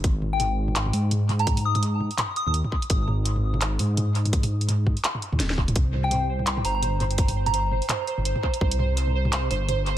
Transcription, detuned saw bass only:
X:1
M:4/4
L:1/16
Q:"Swing 16ths" 1/4=168
K:Ablyd
V:1 name="Detuned saw bass" clef=bass
A,,,8 A,,,2 A,,6- | A,,6- A,, z4 E,,2 z3 | A,,,8 A,,,2 A,,6- | A,,6- A,, z4 E,, E,,,2 E,,,2 |
C,,8 C,,2 G,,,6- | G,,,6- G,,, z4 G,,,2 z3 | C,,8 C,,2 G,,,6 |]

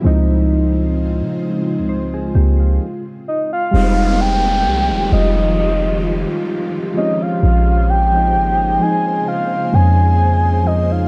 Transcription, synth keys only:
X:1
M:4/4
L:1/16
Q:"Swing 16ths" 1/4=65
K:Fm
V:1 name="Synth keys"
[F,A,CE]4- [F,A,CE] z3 [Ec] [CA] [B,G] [A,F]2 z3 | [G,A,CE]4 z2 [G,A,CF]4- [G,A,CF] z3 [F,A,CD]2- | [F,A,CD]2 z [F,A,CE]2 z [F,A,CE]2 z2 [F,A,CD]2 z2 [F,A,CE] z |]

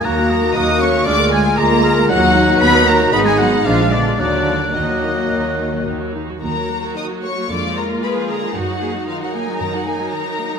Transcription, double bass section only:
X:1
M:4/4
L:1/8
Q:1/4=115
K:Ebm
V:1 name="Double bass section" clef=bass
E,,2 E,,2 =D,,2 D,,2 | E,,2 E,,2 A,,,2 B,,,2 | E,,2 E,,2 E,,2 E,,2 | E,,2 z2 F,,2 z2 |
G,,2 z2 G,,2 z2 |]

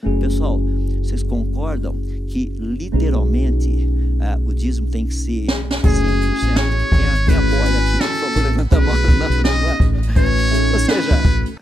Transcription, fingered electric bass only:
X:1
M:4/4
L:1/16
Q:"Swing 16ths" 1/4=83
K:F#m
V:1 name="Fingered electric bass" clef=bass
F,,,16 | B,,,16 | F,,,3 A,,,3 G,,,6 z2 A,,,2 | B,,,3 B,,,3 A,,,6 z2 A,,, z |]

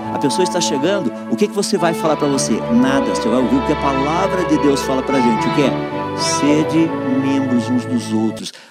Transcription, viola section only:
X:1
M:6/8
L:1/16
Q:3/8=72
K:A
V:1 name="Viola section"
[A,E]8- [A,E]2 z2 | [K:D] z6 B6 | A6 c2 B2 A2 | F6 B6 |
A8- A z3 |]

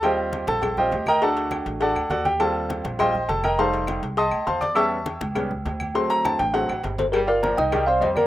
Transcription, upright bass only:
X:1
M:4/4
L:1/8
Q:1/4=203
K:Dphr
V:1 name="Upright bass" clef=bass
E,,3 B,,,3 D,,2- | D,,3 A,,,2 D,, E,,2- | E,,3 B,,,3 F,,,2- | F,,,3 C,,2 D,, =E,,2- |
=E,,3 ^C,,3 D,,2- | D,,3 A,,,2 A,,, G,,,2- | G,,,3 C,,3 F,,2 |]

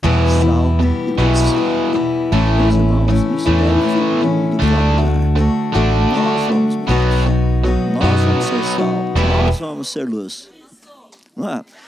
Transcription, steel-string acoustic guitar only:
X:1
M:6/8
L:1/8
Q:3/8=53
K:Edor
V:1 name="Steel-string acoustic guitar"
[E,,B,,E,G,B,E] [E,G,B,E] [E,G,B,E] [E,,B,,E,G,B,E] [E,G,B,E] [E,G,B,E] | [A,,E,A,CE] [A,CE] [E,A,CE] [A,,E,A,CE] [E,A,CE] [A,CE] | [D,A,DF] [A,DF] [D,A,DF] [D,A,DF] [D,A,DF] [A,DF] | [B,,F,B,^DF] [B,DF] [F,B,DF] [B,,F,B,DF] [F,B,DF] [B,DF] |
[E,,B,,E,G,B,G] z4 z |]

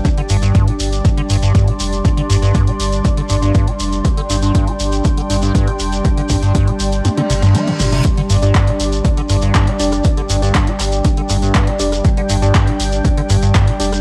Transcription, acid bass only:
X:1
M:4/4
L:1/16
Q:1/4=120
K:Cdor
V:1 name="Acid bass" clef=bass
G,, D, G,, G,, G,, C, z2 G,, D, G,, G,, G,, C, z2 | G,, D, G,, G,, G,, C, z2 G,, D, G,, G,, G,, C, z2 | G,, D, G,, G,, G,, C, z2 G,, D, G,, G,, G,, C, z2 | G,, D, G,, G,, G,, C, z2 G,, D, C, G,, B, G,, z C, |
G,, D, G,, G,, G,, C, z2 G,, D, G,, G,, G,, C, z2 | G,, D, G,, G,, G,, C, z2 G,, D, G,, G,, G,, C, z2 | G,, D, G,, G,, G,, C, z2 G,, D, G,, G,, G,, C, z2 |]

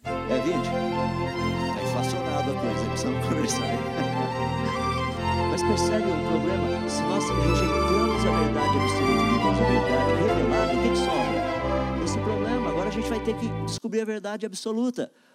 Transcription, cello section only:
X:1
M:4/4
L:1/8
Q:1/4=140
K:F
V:1 name="Cello section"
A2 F6 | C4 E2 A2 | G4 G4 | F8- |
[K:Gmix] F2 A4 A2 | G4 B4 | A2 F2 E4 | D6- D z |]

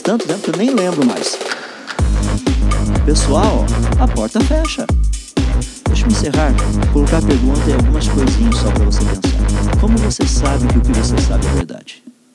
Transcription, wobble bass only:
X:1
M:4/4
L:1/16
Q:"Swing 16ths" 1/4=124
K:G#m
V:1 name="Wobble bass" clef=bass
z16 | G,,,3 z2 G,,,2 G,,,2 G,,,2 G,,,3 A,,,2- | A,,,2 z8 z2 B,,,2 z2 | G,,,3 z2 G,,,2 G,,,2 G,,,2 G,,,3 A,,,2- |
A,,,2 G,,,4 B,,,3 G,,,2 z2 G,,,3 | B,,,3 z2 B,,,2 B,,,2 B,,,2 B,,,3 C,,2 |]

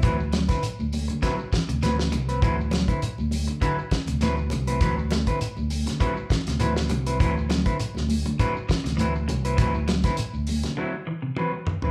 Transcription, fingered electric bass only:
X:1
M:4/4
L:1/16
Q:"Swing 16ths" 1/4=100
K:Dmix
V:1 name="Fingered electric bass" clef=bass
D,,3 D, z D,,2 D,2 z2 D,,3 C,,2 | D,,3 D, z D,,2 D,2 z2 D,,3 C,,2 | D,,3 D, z D,,2 D,2 z2 D,,3 C,,2 | D,,3 D, z D,,2 D,2 z2 D,,3 C,,2 |
D,,3 D, z D,,2 D, z8 |]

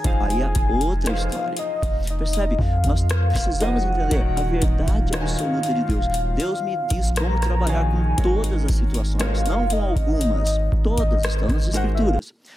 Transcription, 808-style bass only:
X:1
M:4/4
L:1/16
Q:1/4=59
K:Fphr
V:1 name="808-style bass" clef=bass
F,,,2 F,,,3 z2 F,,,3 F,,3 F,,,3 | E,,,2 E,,,3 z2 E,,,2 z2 B,,,4- B,,, | A,,,2 A,,,3 G,,,2 A,,,3 A,,,3 A,,,3 |]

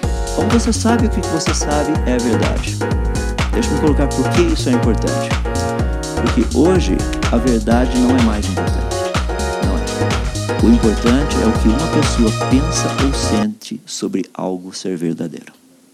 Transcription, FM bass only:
X:1
M:4/4
L:1/16
Q:"Swing 16ths" 1/4=125
K:F#
V:1 name="FM bass" clef=bass
F,,,3 F,,2 C,, F,,4- F,, z3 C,, z | z3 G,,2 F,,, G,,3 G,,,4- G,,, C,,2 | A,,,3 A,,2 G,,, A,,4- A,, z3 E,, z | z3 D,,2 C,, D,,3 D,,,4- D,,, G,,,2 |
F,,,3 F,,2 C,, F,,4- F,, z3 C,, z | z3 G,,2 F,,, G,,3 G,,,4- G,,, C,,2 | A,,,3 A,,2 G,,, A,,4- A,, z3 E,, z |]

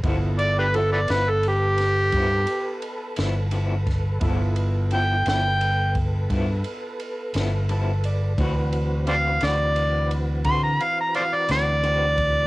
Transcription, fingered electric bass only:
X:1
M:12/8
L:1/8
Q:3/8=58
K:Gmix
V:1 name="Fingered electric bass" clef=bass
G,,,3 G,,,3 G,, z2 G,,,3 | G,,,3 G,,,3 G,, z2 G,,,3 | D,,3 D,,3 D, z2 D,,3 |]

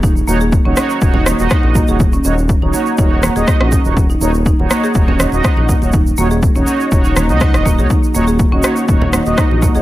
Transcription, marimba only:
X:1
M:4/4
L:1/16
Q:1/4=122
K:Ebm
V:1 name="Marimba"
E z B, A z D D z2 E B, z E z B, A | z D D z2 E B, z E z B, A z D D z | z E B, z E z B, A z D D z2 E B, z | E z B, A z D D z2 E B, z E z B, A |
E z B, A z D B, z2 E B, z E z B, A |]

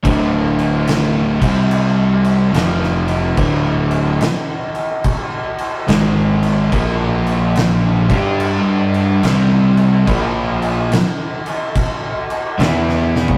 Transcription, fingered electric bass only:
X:1
M:4/4
L:1/8
Q:"Swing" 1/4=72
K:Dm
V:1 name="Fingered electric bass" clef=bass
D,,,3 C,,3 F,,,2 | D,,,2 z4 ^G,,,2 | B,,,3 G,,3 C,,2 | B,,,2 z4 E,,2 |]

